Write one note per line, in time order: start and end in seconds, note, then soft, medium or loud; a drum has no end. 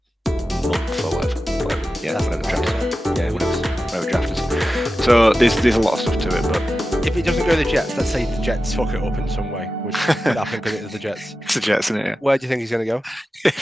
0.26 0.64 E1 loud
0.26 0.37 D4 medium
0.26 0.38 E4 medium
0.26 0.37 F#4 medium
0.26 0.37 G4 medium
0.26 0.37 A4 loud
0.26 kick loud
0.26 closed hi-hat medium
0.26 high bongo medium
0.26 shaker medium
0.39 closed hi-hat soft
0.39 low bongo medium
0.39 shaker soft
0.50 0.57 G4 medium
0.50 open hi-hat medium
0.63 0.72 E2 loud
0.63 0.69 D4 medium
0.63 0.69 F#4 medium
0.63 0.69 G4 medium
0.63 0.69 A4 loud
0.63 closed hi-hat soft
0.63 shaker medium
0.74 0.86 E4 medium
0.74 kick loud
0.74 cross-stick loud
0.74 clap medium
0.74 closed hi-hat medium
0.74 low bongo medium
0.74 shaker medium
0.87 0.97 B3 loud
0.87 closed hi-hat soft
0.87 shaker soft
0.98 mid tom medium
0.98 open hi-hat loud
0.98 high bongo loud
0.98 low bongo medium
1.11 1.21 E1 loud
1.11 1.57 D4 medium
1.11 1.57 F#4 medium
1.11 1.18 G4 medium
1.11 1.57 G4 medium
1.11 1.57 A4 medium
1.11 closed hi-hat soft
1.11 shaker medium
1.22 1.30 B4 medium
1.22 kick loud
1.22 closed hi-hat medium
1.22 shaker medium
1.35 low bongo medium
1.35 shaker soft
1.47 1.81 E1 medium
1.47 1.59 E4 loud
1.47 open hi-hat medium
1.60 1.70 D4 medium
1.60 1.70 F#4 medium
1.60 1.70 G4 medium
1.60 1.70 A4 medium
1.60 closed hi-hat soft
1.60 mid tom medium
1.60 high bongo loud
1.60 low bongo medium
1.60 shaker medium
1.71 1.83 E4 medium
1.71 kick loud
1.71 cross-stick loud
1.71 clap loud
1.71 closed hi-hat medium
1.71 shaker medium
1.84 1.93 D1 medium
1.84 1.94 G4 medium
1.84 closed hi-hat soft
1.84 shaker soft
1.95 open hi-hat loud
1.95 low bongo medium
2.08 2.18 B3 medium
2.08 closed hi-hat soft
2.08 shaker medium
2.18 2.58 E1 loud
2.18 2.27 D4 medium
2.18 2.31 E4 medium
2.18 2.27 F#4 medium
2.18 2.27 G4 medium
2.18 2.27 A4 medium
2.18 kick loud
2.18 closed hi-hat medium
2.18 high bongo medium
2.18 low bongo medium
2.18 shaker medium
2.32 closed hi-hat soft
2.32 shaker soft
2.44 2.51 G4 medium
2.44 open hi-hat medium
2.56 2.66 E2 loud
2.56 2.63 D4 medium
2.56 2.63 F#4 medium
2.56 2.63 G4 medium
2.56 2.63 A4 medium
2.56 closed hi-hat soft
2.56 low bongo loud
2.56 shaker medium
2.67 2.79 E4 medium
2.67 kick loud
2.67 cross-stick loud
2.67 clap medium
2.67 closed hi-hat medium
2.67 shaker medium
2.80 2.91 B3 loud
2.80 closed hi-hat soft
2.80 low bongo medium
2.80 shaker soft
2.91 open hi-hat medium
2.91 high bongo loud
3.05 3.14 E1 loud
3.05 3.11 D4 medium
3.05 3.11 F#4 medium
3.05 3.11 G4 medium
3.05 3.11 A4 loud
3.05 closed hi-hat soft
3.05 shaker medium
3.16 3.23 B4 medium
3.16 kick loud
3.16 closed hi-hat medium
3.16 low bongo loud
3.16 shaker medium
3.29 mid tom medium
3.29 shaker soft
3.40 3.74 E1 medium
3.40 4.10 D4 loud
3.40 3.53 E4 loud
3.40 4.10 F#4 medium
3.40 4.10 G4 medium
3.40 4.10 A4 loud
3.40 open hi-hat medium
3.40 low bongo medium
3.53 closed hi-hat soft
3.53 high bongo loud
3.53 shaker medium
3.64 3.76 E4 medium
3.64 kick loud
3.64 cross-stick loud
3.64 clap loud
3.64 closed hi-hat medium
3.64 shaker medium
3.77 3.87 D1 medium
3.77 3.88 G4 medium
3.77 closed hi-hat soft
3.77 low bongo loud
3.77 shaker soft
3.88 open hi-hat medium
4.02 4.12 B3 medium
4.02 closed hi-hat soft
4.02 low bongo medium
4.02 shaker medium
4.13 4.51 E1 loud
4.13 7.97 D3 medium
4.13 7.97 G3 medium
4.13 7.96 A3 medium
4.13 4.24 D4 medium
4.13 4.25 E4 medium
4.13 4.24 F#4 medium
4.13 4.24 G4 medium
4.13 4.24 A4 loud
4.13 7.97 F#5 medium
4.13 kick loud
4.13 closed hi-hat medium
4.13 high bongo medium
4.13 shaker medium
4.26 closed hi-hat soft
4.26 shaker soft
4.37 4.44 G4 medium
4.37 open hi-hat medium
4.37 low bongo loud
4.50 4.59 E2 loud
4.50 4.56 D4 medium
4.50 4.56 F#4 medium
4.50 4.56 G4 medium
4.50 4.56 A4 loud
4.50 closed hi-hat soft
4.50 shaker medium
4.61 4.73 E4 medium
4.61 kick loud
4.61 cross-stick loud
4.61 clap loud
4.61 closed hi-hat medium
4.61 low bongo medium
4.61 shaker medium
4.75 4.84 B3 loud
4.75 closed hi-hat soft
4.75 shaker soft
4.85 mid tom medium
4.85 open hi-hat medium
4.85 high bongo loud
4.98 5.08 E1 loud
4.98 5.44 D4 medium
4.98 5.44 F#4 medium
4.98 5.05 G4 medium
4.98 5.44 G4 medium
4.98 5.44 A4 medium
4.98 closed hi-hat soft
4.98 low bongo loud
4.98 shaker medium
5.09 5.17 B4 medium
5.09 kick loud
5.09 closed hi-hat medium
5.09 shaker medium
5.23 low bongo medium
5.23 shaker soft
5.34 5.68 E1 medium
5.34 5.46 E4 loud
5.34 open hi-hat medium
5.46 5.56 D4 medium
5.46 5.57 F#4 medium
5.46 5.57 G4 medium
5.46 5.57 A4 loud
5.46 closed hi-hat soft
5.46 mid tom medium
5.46 high bongo loud
5.46 shaker medium
5.58 5.70 E4 medium
5.58 kick loud
5.58 cross-stick loud
5.58 clap loud
5.58 closed hi-hat medium
5.58 low bongo medium
5.58 shaker medium
5.71 5.80 D1 loud
5.71 5.81 G4 medium
5.71 closed hi-hat soft
5.71 shaker soft
5.82 open hi-hat loud
5.82 low bongo medium
5.96 6.05 B3 medium
5.96 closed hi-hat soft
5.96 shaker medium
6.06 6.45 E1 loud
6.06 6.13 D4 medium
6.06 6.18 E4 medium
6.06 6.13 F#4 medium
6.06 6.13 G4 medium
6.06 6.13 A4 medium
6.06 kick loud
6.06 closed hi-hat medium
6.06 high bongo medium
6.06 shaker medium
6.20 closed hi-hat soft
6.20 low bongo loud
6.20 shaker soft
6.31 6.38 G4 medium
6.31 open hi-hat medium
6.43 6.53 E2 loud
6.43 6.50 D4 medium
6.43 6.50 F#4 medium
6.43 6.50 G4 medium
6.43 6.50 A4 medium
6.43 closed hi-hat soft
6.43 low bongo medium
6.43 shaker medium
6.55 6.67 E4 medium
6.55 kick loud
6.55 cross-stick loud
6.55 clap loud
6.55 closed hi-hat medium
6.55 shaker medium
6.68 6.78 B3 loud
6.68 cross-stick medium
6.68 closed hi-hat soft
6.68 shaker soft
6.79 open hi-hat medium
6.79 high bongo loud
6.79 low bongo loud
6.92 7.01 E1 loud
6.92 6.98 D4 medium
6.92 6.98 F#4 medium
6.92 6.98 G4 medium
6.92 6.98 A4 loud
6.92 closed hi-hat soft
6.92 shaker medium
7.03 7.10 B4 medium
7.03 kick loud
7.03 closed hi-hat medium
7.03 low bongo medium
7.03 shaker medium
7.16 mid tom medium
7.16 shaker soft
7.27 7.61 E1 medium
7.27 7.39 B3 loud
7.27 open hi-hat medium
7.40 7.46 D4 medium
7.40 7.47 F#4 medium
7.40 7.46 G4 medium
7.40 7.46 A4 loud
7.40 7.50 A4 loud
7.40 closed hi-hat soft
7.40 high bongo medium
7.40 low bongo medium
7.40 shaker medium
7.51 7.63 D4 medium
7.51 kick loud
7.51 cross-stick loud
7.51 clap loud
7.51 closed hi-hat medium
7.51 shaker medium
7.64 7.74 D1 loud
7.64 7.70 D4 medium
7.64 7.71 F#4 medium
7.64 7.71 G4 medium
7.64 7.71 A4 loud
7.64 7.75 B4 medium
7.64 closed hi-hat soft
7.64 low bongo medium
7.64 shaker soft
7.76 open hi-hat medium
7.89 7.99 D4 loud
7.89 closed hi-hat soft
7.89 shaker medium
8.00 9.41 E1 loud
8.00 11.31 D3 medium
8.00 11.30 G3 medium
8.00 11.30 A3 medium
8.00 11.30 D4 medium
8.00 8.22 E4 medium
8.00 11.30 F#4 medium
8.00 11.30 G4 medium
8.00 11.30 A4 medium
8.00 11.30 F#5 medium
8.00 kick loud
8.00 crash medium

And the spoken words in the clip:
month or whatever, whatever. Yeah, Less whenever draft, yeah, that- yeah, whenever, whenever draft is. So there's there's a lot of stuff to it, but If it doesn't go the Jets, let's say the Jets fuck it up in some way, which could happen because it is the Jets. it's the Jets, isn't it? Yeah. Where do you think he's going to go?